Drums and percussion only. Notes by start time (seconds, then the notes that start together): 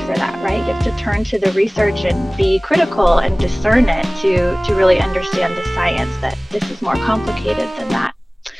0.15 snare, hi-hat pedal, ride
0.48 ride
0.81 kick, ride
1.12 kick, ride
1.34 ride
1.45 snare, hi-hat pedal, ride
1.67 snare
1.79 ride
2.10 kick, ride
2.31 snare
2.41 kick, ride
2.74 snare, hi-hat pedal, ride
3.07 ride
3.28 kick
3.39 kick, ride
3.71 kick, ride
3.93 ride
4.03 snare, hi-hat pedal, ride
4.25 snare
4.36 kick, ride
4.68 kick, ride
4.90 snare
4.99 kick, ride
5.31 snare, hi-hat pedal, ride
5.65 ride
5.98 ride
6.30 ride
6.51 snare, ride
6.61 snare, hi-hat pedal, ride
6.83 snare
6.95 ride
7.15 ride
7.27 ride
7.47 snare
7.60 ride
7.80 ride
7.90 snare, hi-hat pedal, ride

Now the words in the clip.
for that, right? You have to turn to the research and be critical and discern it to to really understand the science that this is more complicated than that.